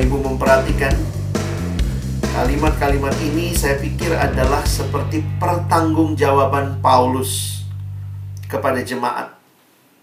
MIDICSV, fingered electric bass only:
0, 0, Header, 1, 2, 480
1, 0, Start_track
1, 0, Tempo, 440852
1, 995, Time_signature, 4, 2, 24, 8
1, 10767, End_track
2, 0, Start_track
2, 0, Title_t, "Fingered electric bass"
2, 0, Program_c, 0, 33
2, 31, Note_on_c, 0, 36, 87
2, 250, Note_off_c, 0, 36, 0
2, 267, Note_on_c, 0, 36, 78
2, 488, Note_off_c, 0, 36, 0
2, 499, Note_on_c, 0, 36, 91
2, 724, Note_off_c, 0, 36, 0
2, 751, Note_on_c, 0, 36, 78
2, 970, Note_off_c, 0, 36, 0
2, 991, Note_on_c, 0, 31, 93
2, 1210, Note_off_c, 0, 31, 0
2, 1243, Note_on_c, 0, 31, 82
2, 1457, Note_off_c, 0, 31, 0
2, 1482, Note_on_c, 0, 31, 86
2, 1697, Note_off_c, 0, 31, 0
2, 1734, Note_on_c, 0, 41, 88
2, 1943, Note_off_c, 0, 41, 0
2, 1953, Note_on_c, 0, 36, 87
2, 2171, Note_off_c, 0, 36, 0
2, 2207, Note_on_c, 0, 36, 77
2, 2419, Note_off_c, 0, 36, 0
2, 2435, Note_on_c, 0, 36, 84
2, 2653, Note_off_c, 0, 36, 0
2, 2669, Note_on_c, 0, 36, 89
2, 2889, Note_off_c, 0, 36, 0
2, 2914, Note_on_c, 0, 29, 86
2, 3132, Note_off_c, 0, 29, 0
2, 3149, Note_on_c, 0, 29, 77
2, 3369, Note_off_c, 0, 29, 0
2, 3409, Note_on_c, 0, 35, 74
2, 3839, Note_off_c, 0, 35, 0
2, 3875, Note_on_c, 0, 36, 90
2, 4093, Note_off_c, 0, 36, 0
2, 4124, Note_on_c, 0, 36, 72
2, 4338, Note_off_c, 0, 36, 0
2, 4369, Note_on_c, 0, 36, 80
2, 4580, Note_off_c, 0, 36, 0
2, 4608, Note_on_c, 0, 36, 82
2, 4820, Note_off_c, 0, 36, 0
2, 4828, Note_on_c, 0, 31, 100
2, 4965, Note_off_c, 0, 31, 0
2, 5073, Note_on_c, 0, 31, 78
2, 9641, Note_off_c, 0, 31, 0
2, 10767, End_track
0, 0, End_of_file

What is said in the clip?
Ibu memperhatikan, kalimat-kalimat ini saya pikir adalah seperti pertanggungjawaban Paulus kepada jemaat.